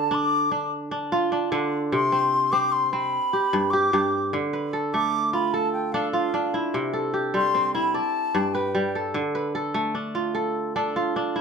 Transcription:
Already playing: D3 D4 G4 A5
0.11 D4 D6
0.51 D4
0.91 D4
1.12 F4
1.32 D4
1.52 D3 D4
1.92 C3 C6
2.12 C4
2.52 C4 D6
2.72 C6
2.86 C6
2.93 C4 B5
3.33 G4
3.53 G2
3.70 G4 D6
3.93 G2 G4
4.33 D3
4.53 B4
4.73 A4
4.94 A3 D6
5.33 F4 B5
5.53 A4 A5
5.73 G5
5.92 D4 A4 F5
6.12 F4 F5
6.34 D4
6.54 E4
6.74 C3
6.93 A4
7.14 G4
7.34 G3 C6
7.55 C4
7.75 E4 B5
7.94 D5 A5
8.35 G2 D5
8.54 B4 G5
8.75 G3
8.95 A4
9.14 D3
9.35 B4
9.55 A4
9.74 A3
9.95 D4
10.15 F4
10.35 A4
10.76 D4 A4
10.96 F4
11.16 D4
11.36 E4

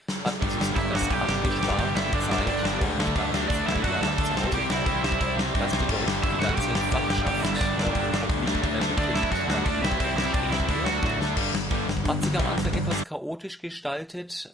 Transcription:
0.08 snare
0.26 snare
0.41 G1 G2 D3 G3, kick, open hi-hat
0.58 G1 G2 D3 G3, snare
0.75 G1 G2 D3 G3 E4 E5, kick, open hi-hat
0.92 G1 G2 D3 G3 F#4 F#5, snare
1.02 kick
1.10 B1 G2 D3 G3 G4 G5, kick, open hi-hat
1.27 G1 G2 D3 G3, snare
1.44 G1 G2 D3 G3, kick, open hi-hat
1.61 G1 G2 D3 G3, snare
1.70 kick
1.78 G1 G2 D3 G3 G4 G5, kick, open hi-hat
1.95 G1 G2 D3 G3 E4 E5, snare
2.12 G1 G2 D3 G3 D4 D5, kick, open hi-hat
2.30 G1 G2 D3 G3, snare
2.38 kick
2.47 G1 G2 D3 G3, kick, open hi-hat
2.63 G1 G2 D3 G3, snare
2.81 D2 G2 D3 G3, kick, open hi-hat
2.98 D2 D3 A3 D4, snare
3.07 kick
3.15 D2 D3 A3 D4, kick, open hi-hat
3.32 D2 D3 A3 D4, snare
3.48 D2 D3 A3 D4 D5, kick, open hi-hat
3.66 D2 D3 A3 D4 E4 E5, snare
3.76 kick
3.82 F#2 D3 A3 D4 F#4 F#5, kick, open hi-hat
4.01 D2 D3 A3 D4 A4 A5, snare
4.18 D2 D3 A3 D4, kick, open hi-hat
4.34 C2 C3 G3 C4, snare
4.44 kick
4.52 C2 C3 G3 C4 G4 G5, kick, open hi-hat
4.69 C2 C3 G3 C4 E4 E5, snare
4.86 C2 C3 G3 C4, kick, open hi-hat
5.02 C2 C3 G3 C4, snare
5.12 kick
5.20 C2 C3 G3 C4, kick, open hi-hat
5.36 C2 C3 G3 C4, snare
5.54 G2 C3 G3 C4, kick, open hi-hat
5.71 C2 C3 G3 C4, snare
5.80 kick
5.89 G1 G2 D3 G3, kick, crash
6.05 G1 G2 D3 G3, snare
6.23 G1 G2 D3 G3 E4 E5, kick, open hi-hat
6.39 G1 G2 D3 G3 F#4 F#5, snare
6.49 kick
6.55 B1 G2 D3 G3 G4 G5, kick, open hi-hat
6.73 G1 G2 D3 G3, snare
6.91 G1 G2 D3 G3, kick, open hi-hat
7.08 G1 G2 D3 G3, snare
7.18 kick
7.23 G1 G2 G4 G5, open hi-hat
7.27 D3 G3, kick
7.40 G1 G2 D3 G3 E4 E5
7.45 snare
7.56 D4 D5
7.60 G1 G2 D3 G3, kick, open hi-hat
7.76 G1 G2 D3 G3, snare
7.87 kick
7.94 G1 G2 D3 G3, kick, open hi-hat
8.12 G1 G2 D3 G3, snare
8.28 D2 G2 D3 G3, kick, open hi-hat
8.45 D2 D3 A3 D4, snare
8.55 kick
8.62 D2 D3 A3 D4, kick, open hi-hat
8.80 D2 D3 A3 D4, snare
8.97 D2 D3 A3 D4 D5, kick, open hi-hat
9.13 D2 D3 A3 D4 E4 E5, snare
9.23 kick
9.31 F#2 D3 A3 D4 F#4 F#5, kick, open hi-hat
9.47 D2 D3 A3 D4, snare
9.64 D2 D3 A3 D4 D5, kick, open hi-hat
9.81 C2 C3 G3 C4 E4 E5, snare
9.92 kick
9.98 C2 C3 G3 C4, kick, open hi-hat
10.16 C2 C3 G3 C4 E4 E5, snare
10.33 C2 C3 G3 C4 D4 D5, kick, open hi-hat
10.49 C2 C3 G3 C4 E4 E5, snare
10.60 kick
10.68 D2 D3 A3 D4, kick, open hi-hat
10.84 D2 D3 A3 D4 F#4 F#5, snare
11.02 A2 D3 A3 D4, kick, snare
11.18 D2 D3 A3 D4, snare
11.37 G1 G2 D3 G3, kick, crash
11.52 G1 G2 D3, snare
11.71 G1 G2 D3 G3, kick, open hi-hat
11.87 G1 G2 D3, snare
11.97 kick
12.04 G1 G2 D3, kick, open hi-hat
12.21 G1 G2 D3, snare
12.38 B1 G2 D3 G3, kick, open hi-hat
12.56 G1 G2 D3, snare
12.65 kick
12.73 G1 G2 D3, kick, open hi-hat
12.90 G2 D3 G3, snare

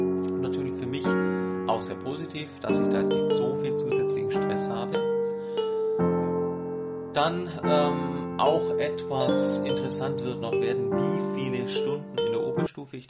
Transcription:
Already playing: F#1 F#2 F#3 C#4 F#4 A#4
1.04 F#3 C#4 A#4
2.68 G1 G2 G3 A#3 D#4 G4
3.11 A#4
3.30 A4
3.92 G4
4.34 G3 D#4 G4
4.95 A#4
5.57 A4
5.98 F1 F2 F3 C4 A4
7.63 F3 C4 A4
8.46 A4
9.20 D5
9.27 G1 G2 G3 D4 A#4 C5
9.69 A#4
10.53 G4
10.91 G3 D4 F4
11.76 A4
12.18 A#4
12.56 D#2 F3 D#4 G4

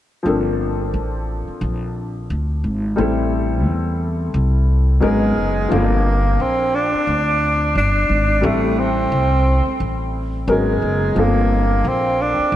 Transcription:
0.23 G1 F3 A#3 C4 D4 A4
0.94 A1
1.48 muted upright bass stroke
1.61 A#1
2.30 D2
2.64 G#1
2.96 A1 G3 A3 C4 E4
3.00 A4
3.66 E2
4.34 C2
5.00 G#1 F#3 G#3 B3 C#4 D#4 A#4
5.37 F#1
5.69 G1 F3 A#3 C4 D4
5.73 A4
6.40 A#1 C4
6.75 D4
6.94 muted upright bass stroke
7.07 D2
7.75 G1 D4
8.09 G#1
8.41 A1 G3 A3 C4 E4 A4
8.45 A3
8.80 C4
9.12 C2
9.66 muted upright bass stroke
9.80 A1
10.47 G#1 F#3 G#3 B3 C#4 D#4 A#4
10.82 F#1
11.14 G1 F3 A#3 C4 D4
11.19 A#3 A4
11.84 A#1 C4
12.21 D4
12.39 muted upright bass stroke
12.52 C2

